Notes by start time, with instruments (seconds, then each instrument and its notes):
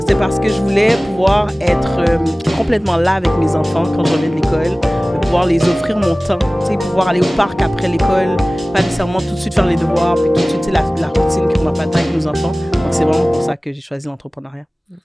Already playing: nylon-string guitar A#3 D#4 G4
0.08 picked electric bass C2, nylon-string guitar C3 G3 A#3, synth keys G4, kick, closed hi-hat
0.12 nylon-string guitar D#4 G4
0.48 closed hi-hat
0.68 closed hi-hat
0.89 snare, closed hi-hat
1.27 picked electric bass D2, kick, closed hi-hat
1.48 closed hi-hat
1.67 picked electric bass C2, nylon-string guitar C3 G3 A#3 D#4 G4, kick, closed hi-hat
1.86 closed hi-hat
2.06 picked electric bass F2, nylon-string guitar A#3 D#4 G4, kick, closed hi-hat
2.26 closed hi-hat
2.44 picked electric bass D#2, snare, closed hi-hat
2.85 picked electric bass F1, closed hi-hat
3.04 closed hi-hat
3.24 picked electric bass G1, nylon-string guitar G2 D3 F3 A#3 D4 G4, kick, closed hi-hat
3.64 closed hi-hat
3.84 closed hi-hat
4.04 synth keys A#4, snare, closed hi-hat
4.42 picked electric bass C2, nylon-string guitar F3 A#3 D4 G4, kick, closed hi-hat
4.64 closed hi-hat
4.82 picked electric bass A#1, nylon-string guitar G2 D3 F3 A#3 D4 G4, synth keys D5, kick, closed hi-hat
5.02 closed hi-hat
5.21 picked electric bass C2, nylon-string guitar F3 A#3 G4, kick, snare, closed hi-hat
5.42 closed hi-hat
5.60 picked electric bass A#1, synth keys D#5, snare, closed hi-hat
6.02 picked electric bass F1, synth keys D5, closed hi-hat
6.20 closed hi-hat
6.40 picked electric bass G1, nylon-string guitar G2 D3 F3 A#3 D4 G4, synth keys C5, kick, closed hi-hat
6.60 closed hi-hat
6.80 synth keys A#4, closed hi-hat
7.01 closed hi-hat
7.22 snare, closed hi-hat
7.58 picked electric bass A1, nylon-string guitar F3 A#3 D4 G4, synth keys G4, kick, closed hi-hat
7.81 closed hi-hat
7.98 picked electric bass G1, nylon-string guitar G2 D3 F3 A#3 D4 G4, kick, closed hi-hat
8.37 picked electric bass C2, nylon-string guitar F3 A#3 D4 G4, kick, closed hi-hat
8.58 closed hi-hat
8.76 picked electric bass A#1, synth keys F4, snare, closed hi-hat
8.99 closed hi-hat
9.18 picked electric bass D2, closed hi-hat
9.36 closed hi-hat
9.56 picked electric bass D#2, nylon-string guitar D#3 F3 A#3 D#4 G4, synth keys G4, kick, closed hi-hat
9.77 closed hi-hat
9.90 synth keys D5
9.96 synth keys C5, closed hi-hat
10.16 closed hi-hat
10.37 snare, closed hi-hat
10.75 picked electric bass F2, nylon-string guitar A#3 D#4 G4, kick, closed hi-hat
10.97 closed hi-hat
11.14 picked electric bass D#2, nylon-string guitar D#3 F3 A#3, synth keys A#4, kick, closed hi-hat
11.18 nylon-string guitar D#4 G4
11.55 picked electric bass F2, kick, closed hi-hat
11.75 closed hi-hat
11.92 picked electric bass D#2, snare, closed hi-hat
12.33 picked electric bass D#2, synth keys G4, closed hi-hat
12.53 closed hi-hat
12.72 nylon-string guitar F2 C3 D#3 A#3, picked electric bass F2, synth keys F4, kick, closed hi-hat
12.77 nylon-string guitar C4 F4
12.94 closed hi-hat
13.12 closed hi-hat
13.33 closed hi-hat